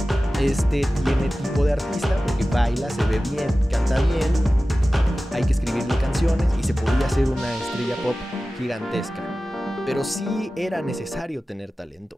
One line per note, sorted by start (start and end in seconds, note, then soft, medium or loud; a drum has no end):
0.00 0.30 G1 loud
0.00 7.32 G3 medium
0.00 3.45 F4 medium
0.00 7.32 A#4 medium
0.10 0.23 G4 loud
0.10 kick loud
0.10 cross-stick loud
0.10 clap loud
0.10 shaker medium
0.23 0.29 F3 medium
0.23 0.36 A#3 medium
0.23 0.36 D4 medium
0.23 0.36 F4 medium
0.23 0.36 G4 medium
0.23 0.36 A#4 loud
0.23 shaker soft
0.34 0.79 G1 medium
0.34 0.46 D4 medium
0.34 clap soft
0.34 mid tom medium
0.34 open hi-hat medium
0.34 djembe slap loud
0.34 djembe tone medium
0.47 0.57 G3 medium
0.47 high conga loud
0.47 shaker medium
0.58 0.71 G3 loud
0.58 0.73 A#3 medium
0.58 0.73 D4 medium
0.58 0.73 F4 medium
0.58 0.73 G4 medium
0.58 0.73 A#4 loud
0.58 kick loud
0.58 shaker medium
0.72 shaker soft
0.83 1.21 G1 loud
0.83 open hi-hat medium
0.83 djembe slap medium
0.83 low conga medium
0.95 djembe tone medium
0.95 low conga loud
0.95 shaker medium
1.07 1.29 A#3 medium
1.07 1.29 D4 medium
1.07 1.29 F4 medium
1.07 1.29 G4 medium
1.07 1.29 A#4 medium
1.07 kick loud
1.07 cross-stick loud
1.07 clap loud
1.07 high conga loud
1.07 shaker medium
1.20 1.28 F1 loud
1.20 1.30 F3 loud
1.20 high conga loud
1.20 shaker soft
1.31 open hi-hat medium
1.31 djembe slap medium
1.44 1.57 A#3 medium
1.44 1.57 D4 medium
1.44 1.57 F4 medium
1.44 1.57 G4 medium
1.44 1.57 D5 medium
1.44 mid tom medium
1.44 shaker medium
1.55 1.68 G3 loud
1.55 kick loud
1.55 shaker medium
1.69 high conga medium
1.69 shaker soft
1.79 1.94 A#3 medium
1.79 1.94 D4 medium
1.79 1.94 F4 medium
1.79 1.94 G4 medium
1.79 1.94 A#4 loud
1.79 open hi-hat medium
1.79 djembe tone medium
1.92 1.99 G3 loud
1.92 shaker medium
2.04 2.16 G4 loud
2.04 kick loud
2.04 cross-stick loud
2.04 clap loud
2.04 shaker medium
2.16 2.23 F3 medium
2.16 2.30 A#3 medium
2.16 2.30 D4 medium
2.16 2.30 F4 medium
2.16 2.30 G4 medium
2.16 2.30 A#4 loud
2.16 shaker soft
2.28 2.47 G1 medium
2.28 2.40 D4 medium
2.28 mid tom medium
2.28 open hi-hat medium
2.28 djembe slap loud
2.28 djembe tone medium
2.28 low conga loud
2.41 2.50 G3 medium
2.41 high conga loud
2.41 shaker medium
2.52 2.62 F1 loud
2.52 2.64 G3 loud
2.52 2.67 A#3 medium
2.52 2.67 D4 medium
2.52 2.67 F4 medium
2.52 2.67 G4 medium
2.52 2.67 A#4 loud
2.52 kick loud
2.52 shaker medium
2.65 clap soft
2.65 djembe tone medium
2.65 shaker soft
2.76 mid tom medium
2.76 open hi-hat medium
2.76 high conga medium
2.90 djembe slap medium
2.90 shaker medium
3.00 3.11 C2 loud
3.00 3.23 A#3 medium
3.00 3.23 D4 medium
3.00 3.23 F4 medium
3.00 3.23 G4 medium
3.00 3.23 A#4 medium
3.00 kick loud
3.00 cross-stick loud
3.00 clap loud
3.00 shaker medium
3.13 3.23 F3 loud
3.13 djembe slap loud
3.13 shaker soft
3.25 open hi-hat medium
3.25 high conga medium
3.37 3.48 A#3 medium
3.37 3.47 D4 medium
3.37 3.47 F4 medium
3.37 3.48 G4 medium
3.37 3.48 D5 medium
3.37 high conga medium
3.37 shaker medium
3.49 4.17 A#1 loud
3.49 3.61 G3 loud
3.49 7.32 D4 medium
3.49 kick loud
3.49 shaker medium
3.62 high conga medium
3.62 shaker soft
3.73 3.88 C4 medium
3.73 3.88 D4 medium
3.73 3.88 F4 medium
3.73 3.88 G4 medium
3.73 3.88 A#4 loud
3.73 open hi-hat medium
3.86 3.92 G3 medium
3.86 shaker medium
3.97 4.10 G4 loud
3.97 kick loud
3.97 cross-stick loud
3.97 clap loud
3.97 shaker medium
4.10 4.16 F3 medium
4.10 4.23 C4 medium
4.10 4.23 D4 medium
4.10 4.23 F4 medium
4.10 4.23 G4 medium
4.10 4.23 A#4 loud
4.10 shaker soft
4.21 4.66 A#1 medium
4.21 4.33 D4 medium
4.21 clap soft
4.21 mid tom medium
4.21 open hi-hat medium
4.21 djembe slap loud
4.21 djembe tone medium
4.34 4.44 G3 medium
4.34 high conga loud
4.34 shaker medium
4.45 4.58 G3 loud
4.45 4.60 C4 medium
4.45 4.60 D4 medium
4.45 4.60 F4 medium
4.45 4.60 G4 medium
4.45 4.60 A#4 loud
4.45 kick loud
4.45 shaker medium
4.59 shaker soft
4.70 5.09 A#1 loud
4.70 open hi-hat medium
4.70 djembe slap loud
4.70 low conga medium
4.82 djembe tone medium
4.82 low conga medium
4.82 shaker medium
4.94 5.16 C4 medium
4.94 5.16 D4 medium
4.94 5.16 F4 medium
4.94 5.16 G4 medium
4.94 5.16 A#4 medium
4.94 kick loud
4.94 cross-stick loud
4.94 clap loud
4.94 high conga medium
4.94 shaker medium
5.07 5.16 G1 loud
5.07 5.17 F3 loud
5.07 high conga medium
5.07 shaker soft
5.18 open hi-hat medium
5.18 djembe slap medium
5.31 5.44 C4 medium
5.31 5.44 D4 medium
5.31 5.44 F4 medium
5.31 5.44 G4 medium
5.31 5.44 D5 medium
5.31 mid tom medium
5.31 shaker medium
5.42 5.55 G3 loud
5.42 kick loud
5.42 shaker medium
5.56 high conga medium
5.56 shaker soft
5.66 5.81 C4 medium
5.66 5.81 D4 medium
5.66 5.81 F4 medium
5.66 5.81 G4 medium
5.66 5.81 A#4 loud
5.66 open hi-hat loud
5.66 djembe tone medium
5.80 5.86 G3 medium
5.80 shaker medium
5.91 6.03 G4 loud
5.91 kick loud
5.91 cross-stick loud
5.91 clap loud
5.91 shaker medium
6.04 6.10 F3 medium
6.04 6.17 C4 medium
6.04 6.17 D4 medium
6.04 6.17 F4 medium
6.04 6.17 G4 medium
6.04 6.17 A#4 loud
6.04 shaker soft
6.15 6.34 A#1 medium
6.15 6.27 D4 medium
6.15 mid tom medium
6.15 open hi-hat medium
6.15 djembe slap loud
6.15 djembe tone medium
6.15 low conga loud
6.28 6.38 G3 medium
6.28 high conga loud
6.28 shaker medium
6.39 6.49 G1 loud
6.39 6.52 G3 loud
6.39 6.54 C4 medium
6.39 6.54 D4 medium
6.39 6.54 F4 medium
6.39 6.54 G4 medium
6.39 6.54 A#4 loud
6.39 kick loud
6.39 low conga medium
6.39 shaker medium
6.52 clap soft
6.52 djembe tone medium
6.52 shaker soft
6.63 6.89 D2 medium
6.63 mid tom medium
6.63 open hi-hat medium
6.63 high conga medium
6.77 djembe slap medium
6.77 shaker medium
6.88 6.98 F1 medium
6.88 6.99 A#3 medium
6.88 7.35 C4 medium
6.88 7.35 D4 medium
6.88 7.10 F4 medium
6.88 7.35 F4 medium
6.88 7.35 G4 medium
6.88 7.35 C5 loud
6.88 kick loud
6.88 cross-stick loud
6.88 clap loud
6.88 shaker medium
7.01 7.07 G3 medium
7.01 djembe slap loud
7.01 shaker soft
7.11 7.31 D2 medium
7.11 7.22 G4 medium
7.11 kick medium
7.11 cross-stick medium
7.11 open hi-hat medium
7.11 high conga medium
7.25 high conga medium
7.25 shaker medium
7.36 11.20 G3 medium
7.36 7.48 G3 loud
7.36 11.19 F4 medium
7.36 7.58 A#4 loud
7.36 11.20 A#4 medium
7.36 downlifter medium
7.60 7.75 A#3 medium
7.60 7.75 D4 medium
7.60 7.75 F4 medium
7.60 7.75 G4 medium
7.60 8.05 A#4 loud
7.60 7.75 A#4 loud
7.73 7.79 G3 medium
7.84 7.97 G4 medium
7.97 8.03 F3 medium
7.97 8.10 A#3 medium
7.97 8.10 D4 medium
7.97 8.10 F4 medium
7.97 8.10 G4 medium
7.97 8.10 A#4 loud
8.08 8.20 D4 medium
8.08 8.53 G4 medium
8.22 8.32 G3 medium
8.33 8.45 G3 loud
8.33 8.47 A#3 medium
8.33 8.47 D4 medium
8.33 8.47 F4 medium
8.33 8.47 G4 medium
8.33 8.47 A#4 medium
8.81 9.03 A#3 medium
8.81 9.03 D4 medium
8.81 9.06 F4 loud
8.81 9.03 F4 medium
8.81 9.03 G4 medium
8.81 9.03 A#4 medium
8.94 9.04 F3 loud
9.05 10.50 G4 loud
9.18 9.31 A#3 medium
9.18 9.31 D4 medium
9.18 9.31 F4 medium
9.18 9.31 G4 medium
9.18 9.31 D5 medium
9.29 9.42 G3 loud
9.54 9.68 A#3 medium
9.54 9.68 D4 medium
9.54 9.68 F4 medium
9.54 9.68 G4 medium
9.54 9.68 A#4 loud
9.67 9.73 G3 medium
9.78 9.90 G4 medium
9.91 9.97 F3 medium
9.91 10.04 A#3 medium
9.91 10.04 D4 medium
9.91 10.04 F4 medium
9.91 10.04 G4 medium
9.91 10.04 A#4 medium
10.02 10.14 D4 medium
10.15 10.25 G3 medium
10.26 10.39 G3 loud
10.26 10.41 A#3 medium
10.26 10.41 D4 medium
10.26 10.41 F4 medium
10.26 10.41 G4 medium
10.26 10.41 A#4 medium
10.75 10.97 A#3 medium
10.75 10.97 D4 medium
10.75 10.97 F4 medium
10.75 10.97 G4 medium
10.75 10.97 A#4 medium
10.88 10.98 F3 loud
11.12 11.20 A#3 medium
11.12 11.20 D4 medium
11.12 11.20 F4 medium
11.12 11.20 G4 medium
11.12 11.20 D5 medium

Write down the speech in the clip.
Este tiene tipo de artista porque baila, se ve bien, canta bien, hay que escribirle canciones y se podía hacer una estrella pop gigantesca. Pero sí era necesario tener talento.